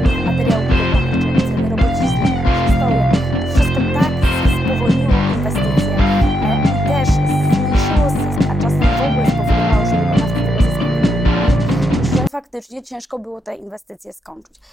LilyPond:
<<
  \new Staff \with { instrumentName = "Lead electric guitar" } { \time 4/4 \key f \mixolydian \tempo 4 = 137 c''4 d''8 c''8 c''4. r8 | f''8 g''8 f''4 f''4 d''4 | c''4 d''8 c''8 c''4. r8 | r8 d''4 f''8 g''8 g''8 f''8 g''8~ |
g''2.~ g''8 r8 | f''8 g''8 f''4 f''4 d''4 | d''8 d''2 r4. | }
  \new Staff \with { instrumentName = "Distorted electric guitar" } { \clef bass \time 4/4 \key f \mixolydian <f, c>8 <f, c>8 <f, c>8 <f, c f>8 <f, c>8 <f, c>8 <f, c>8 <f, c>8 | <f, c>8 <f, c>8 <f, c>8 <f, c f>8 <f, c>8 <f, c>8 <f, c>8 <f, c>8 | <f, c>8 <f, c>8 <f, c>8 <f, c f>8 <f, c>8 <f, c>8 <f, c>8 <g, d g>8 | <g, d>8 <g, d>8 <g, d>8 <g, d g>8 <g, d>8 <g, d>8 <g, d>8 <g, d>8 |
<g, d>8 <g, d>8 <g, d>8 <g, d g>8 <g, d>8 <g, d>8 <g, d>8 <g, d>8 | <bes, d f>8 <bes, d>8 <bes, d>8 <bes, d f>8 <bes, d>8 <bes, d>8 <bes, d>8 <bes, d>8 | <bes, d>8 <bes, d>8 <bes, d>8 <bes, d f>8 <bes, d>8 <bes, d>8 <bes, d>8 <bes, d>8 | }
  \new Staff \with { instrumentName = "Overdriven electric guitar" } { \clef bass \time 4/4 \key f \mixolydian <f, c>8 <f, c>8 <f, c>8 <f, c f>8 <f, c>8 <f, c>8 <f, c>8 <f, c>8 | <f, c>8 <f, c>8 <f, c>8 <f, c f>8 <f, c>8 <f, c>8 <f, c>8 <f, c>8 | <f, c>8 <f, c>8 <f, c>8 <f, c f>8 <f, c>8 <f, c>8 <f, c>8 <g, d g>8 | <g, d>8 <g, d>8 <g, d>8 <g, d g>8 <g, d>8 <g, d>8 <g, d>8 <g, d>8 |
<g, d>8 <g, d>8 <g, d>8 <g, d g>8 <g, d>8 <g, d>8 <g, d>8 <g, d>8 | <bes, d f>8 <bes, d>8 <bes, d>8 <bes, d f>8 <bes, d>8 <bes, d>8 <bes, d>8 <bes, d>8 | <bes, d>8 <bes, d>8 <bes, d>8 <bes, d f>8 <bes, d>8 <bes, d>8 <bes, d>8 <bes, d>8 | }
  \new Staff \with { instrumentName = "Picked electric bass" } { \clef bass \time 4/4 \key f \mixolydian f,,8 f,,8 f,,4 f,,8 f,,8 f,,4 | f,,8 bes,,8 f,,8 f,,8 f,,8 c,8 f,,4 | f,,8 f,,8 f,,4 f,,8 f,,8 f,,8 g,,8 | g,,8 c,8 g,,8 g,,8 g,,8 d,8 g,,4 |
g,,8 g,,8 g,,4 g,,8 g,,8 g,,4 | bes,,8 d,8 bes,,8 bes,,8 bes,,8 f,8 bes,,4 | bes,,8 bes,,8 bes,,4 bes,,8 bes,,8 e,,4 | }
  \new DrumStaff \with { instrumentName = "Drums" } \drummode { \time 4/4 <hho bd>4 <hho sn>8 bd8 <hho bd>4 <hho sn>16 sn8. | <hho bd>8. sn16 <hho sn>8 bd8 <hho bd>4 <hho sn>4 | <hho bd>4 <hho sn>8 bd8 <hho bd>4 <hho sn>8 bd8 | hho4 <hho sn>8 bd8 <hho bd>4 <hho sn>16 sn8. |
<hho bd>8. sn16 <hho sn>8 bd8 <hho bd>4 <hho sn>4 | <hho bd>4 <hho sn>8 bd8 <hho bd>4 <hho sn>16 sn8. | <hho bd>4 <hho sn>8 bd8 <bd sn>16 sn16 sn16 sn16 sn16 sn16 sn8 | }
>>